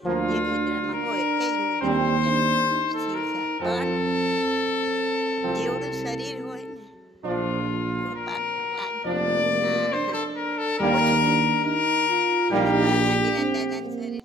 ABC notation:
X:1
M:4/4
L:1/16
Q:1/4=68
K:Bb
V:1 name="Trumpet"
F4 B4 c4- c A B2 | A12- A2 z2 | F4 B4 d4 c A B A | B4 B4 G6 z2 |]
V:2 name="Euphonium"
D4 D4 C2 D2 E4 | C12- C2 z2 | z8 B,4 D4 | E2 D2 E2 F2 E2 D2 C2 B,2 |]
V:3 name="Flugelhorn"
B,2 z6 C2 z6 | C2 z6 C2 z6 | D2 z6 D2 z6 | B,2 z6 B,2 z6 |]
V:4 name="French horn" clef=bass
F,2 z6 G,2 z6 | F,2 z6 F,2 z6 | F,2 z6 F,2 z6 | G,2 z6 G,2 z6 |]
V:5 name="Tuba" clef=bass
D,,4 z4 E,,4 z4 | F,,4 z4 C,,4 z4 | B,,,4 z4 F,,,4 z4 | E,,4 z4 B,,,4 z4 |]